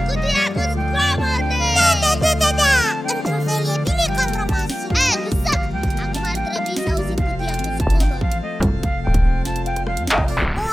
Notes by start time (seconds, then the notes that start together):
Already playing: F1 G2 F3 G3 A#3 D4 F4 A#4 F5
0.14 F3 D#5
0.35 G3 D5
0.55 D2 D3 C5 F5
0.76 F3 G5
0.97 F2 A3
1.18 D2 C4 A5
1.38 D4 G5
1.59 D3 F5
1.70 F2
1.80 F3 D#5
1.95 D2
2.01 A3
2.21 D2 D3 F5
2.42 F3 G5
2.63 A3
2.83 C4 A5
3.04 D4 G5
3.25 D3 F5
3.45 F3 D#5
3.66 A3 D5
3.87 G1 F3 G3 A#4 F5, kick, closed hi-hat
4.07 G3 G5
4.18 closed hi-hat
4.23 closed hi-hat
4.28 F1 A#3, closed hi-hat
4.33 closed hi-hat
4.39 G1
4.49 G1 D4 A5, kick, closed hi-hat
4.59 closed hi-hat
4.69 F4 G5, snare
4.90 G2 F3 F5, kick
5.01 closed hi-hat
5.11 G3 D#5
5.32 F1 A#3, kick, closed hi-hat
5.52 G1 F3 F5, kick, closed hi-hat
5.73 D2 G3 G5
5.83 G1, kick, closed hi-hat
5.90 A#3, closed hi-hat
5.97 closed hi-hat
6.14 D4 A5, snare, closed hi-hat
6.25 A1, closed hi-hat
6.35 F4 G5, closed hi-hat
6.56 F3 F5, cross-stick
6.66 closed hi-hat
6.76 G3 D#5, snare, closed hi-hat
6.87 G1, kick
6.97 A#3 D5, closed hi-hat
7.07 A#1
7.18 F1 F3 F4 A4 C5 F5, kick, closed hi-hat
7.38 A3 G5
7.49 closed hi-hat
7.54 closed hi-hat
7.59 A1 C4, closed hi-hat
7.64 closed hi-hat
7.80 F1 F4 A5, kick, closed hi-hat
7.90 closed hi-hat
8.00 A1 F5 G5, snare
8.11 F1
8.21 A1 F3 F5, kick
8.32 closed hi-hat
8.42 A3 D#5
8.63 F1 C4, kick, closed hi-hat
8.83 F1 F3 F5, kick, closed hi-hat
9.04 A3 G5
9.14 F1, kick, closed hi-hat
9.25 C4
9.45 F4 A5, snare, closed hi-hat
9.56 closed hi-hat
9.66 F5 G5, closed hi-hat
9.76 cross-stick, closed hi-hat
9.87 F3 F5, cross-stick
9.97 F2, closed hi-hat
10.07 F1 A3 D#5, snare, closed hi-hat
10.18 F1, kick
10.28 C4 D5, open hi-hat
10.38 C2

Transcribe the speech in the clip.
cutia cu zgomote! Da, da, da, da, da Într-un fel e bine că am rămas singur. Exact! Acum ar trebui să auzim cutia cu zgomote. O